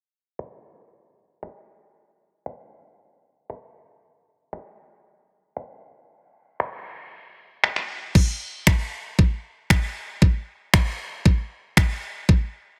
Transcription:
0.39 finger snap
1.43 finger snap
2.46 finger snap
3.50 finger snap
4.53 finger snap
5.57 finger snap
6.60 finger snap
7.64 finger snap
7.76 finger snap
8.15 kick, crash
8.67 finger snap, kick
9.19 kick
9.70 finger snap, kick
10.22 kick
10.74 finger snap, kick
11.26 kick
11.77 finger snap, kick
12.29 kick

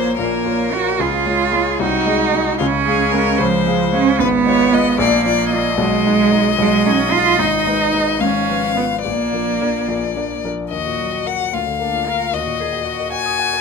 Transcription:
Already playing: A#1 A#2 A#3 F4 C5 C#5
0.18 A#1 A#2 A#3 A#4
0.46 A#3 F4 C#5
0.73 A#3 F4 F#4 C#5
1.00 C#2 C#3 F4 G#4
1.26 G#3 F4 C#5
1.53 G#3 F4 C#5
1.80 C2 C3 D#4 F#4
2.06 G#3 G#4 D#5
2.33 G#3 G#4 D#5
2.58 C#2 C#3 C#4 F4
2.85 G#3 G#4 F5
3.11 G#3 G#4 A#4 F5
3.38 C#2 C#3 F3 C5
3.67 G#3 G#4 F5
3.93 G#3 C#4 G#4 F5
4.19 G#1 G#2 B3 B4
4.45 G#3 F4 C#5 D#5
4.73 G#3 F4 D#5
4.98 A#1 A#2 A#3 D5
5.26 F3 F4 D5
5.51 F3 F4 D5 D#5
5.78 B1 B2 G#3
6.06 G#3 D#4 D#5
6.32 G#3 D#4 D#5
6.58 B1 B2 G#3
6.85 G#3 C#4 D#4 D#5
7.12 G#3 D#4 F4 D#5
7.38 G#1 G#2 D#4
7.66 G#3 D#4 B4
7.93 G#3 D#4 B4
8.20 G#1 G#2 C#4 F5
8.49 F3 F4 B4
8.76 F3 B3 F4 B4
9.03 A#1 A#2 A#3 D5
9.33 F3 D4 A#4
9.61 F3 D4 A#4
9.88 A#1 A#2
10.16 F3 D4 A#4
10.44 F3 D4 A#4
10.71 D#2 F#4 D#5
10.86 A#2
10.99 F#3
11.12 F#4
11.26 A#4 F#5
11.40 F#4
11.52 D2 F4 F5
11.66 D3
11.80 A#3 D4
11.93 F4
12.07 A#4
12.20 F4
12.33 D#2 F#4 D#5
12.47 A#2
12.60 A#3 G#4
12.72 F#4
12.85 F#4 D#5
12.99 A#4
13.12 F#5 G#5
13.26 D#6
13.39 F#5
13.53 A#4

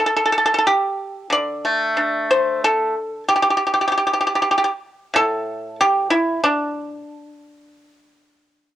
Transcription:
0.06 A4
0.16 A4
0.25 A4
0.32 A4
0.38 A4
0.45 A4
0.54 A4
0.58 A4
0.67 G4
1.30 D3 D5
1.65 A3
1.97 D4
2.31 C5
2.64 A4
3.29 G4
3.36 G4
3.42 G4
3.50 G4
3.57 G4
3.67 G4
3.74 G4
3.81 G4
3.88 G4
3.92 G4
3.97 G4
4.07 G4
4.13 G4
4.21 G4
4.27 G4
4.35 G4
4.42 G4
4.51 G4
4.58 G4
4.64 G4
5.14 A2 A4
5.81 G4
6.10 E4
6.44 D4

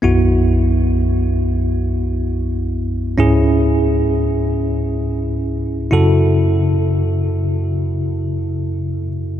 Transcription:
0.02 B1 F#2 B3 E4 F#4
3.18 C#2 G#2 C#4 E4 G#4
5.91 F#2 C#3 E4 F#4 A4

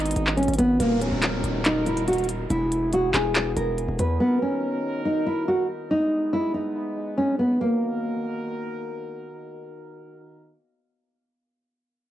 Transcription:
Already playing: G#1 G#3 B3 D#4
0.00 closed hi-hat
0.06 closed hi-hat
0.11 closed hi-hat
0.16 G#1, closed hi-hat
0.27 clap
0.37 C#4, closed hi-hat
0.43 closed hi-hat
0.48 G#1, closed hi-hat
0.54 closed hi-hat
0.58 G#1 B3, closed hi-hat
0.80 D#1 D#3 A#3 D#4 F#4 A#4, closed hi-hat, downlifter
1.01 C#4, closed hi-hat
1.12 D#1
1.22 clap, closed hi-hat
1.44 D#1, closed hi-hat
1.65 D#4, clap, closed hi-hat
1.86 E4, closed hi-hat
1.97 closed hi-hat
2.08 F#4, closed hi-hat
2.13 closed hi-hat
2.18 closed hi-hat
2.24 closed hi-hat
2.29 closed hi-hat
2.50 E1 E3 B3 E4 G#4, closed hi-hat
2.72 closed hi-hat
2.93 F#4, closed hi-hat
3.14 E1 G#4, clap, closed hi-hat
3.35 clap, closed hi-hat
3.57 E1 A#4, closed hi-hat
3.78 closed hi-hat
3.88 E1
3.99 E2 B4, closed hi-hat
4.20 D#3 B3 D#4 F#4 A#4
4.42 C#4
5.05 D#4
5.26 E4
5.48 F#4
5.91 G#3 B3 D#4
6.33 E4
6.54 D#4
7.18 C#4
7.39 B3
7.61 D#3 A#3 D#4 F#4 A#4

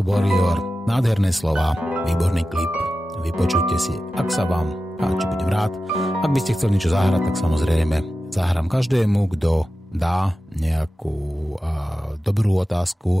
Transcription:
Already playing: F#2 A#3 C#4 F#4 C#5 C#6
0.12 G2 B3
0.21 E4
0.30 B4 B5
1.55 F#5 F#6
1.77 E2
1.81 B3
1.86 G4
1.91 B4
1.96 E5 E6
2.55 D5 D6
2.74 C#5 C#6
3.34 F#2
3.39 B3
3.43 F#4
3.48 B4
3.53 D5 D6
4.13 F#2
4.18 B3
4.23 F#4
4.28 B4
4.33 F#5 F#6
4.99 F#2
5.04 C#4
5.09 F#4
5.13 A#4
5.18 E5 E6
5.89 D5 D6
5.94 F#2
5.99 C#4
6.05 F#4
6.14 A#4 A#5
6.92 B2
6.98 F#2
7.02 F#3
7.06 B3
7.12 D4
7.17 F#4
7.21 B5

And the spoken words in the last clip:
Warrior, nádherné slova, výborný klip. Vypočujte si, ak sa vám páči, budem rád. Ak by ste chceli niečo zahrať, tak samozrejme zahrám každému, kto dá nejakú dobrú otázku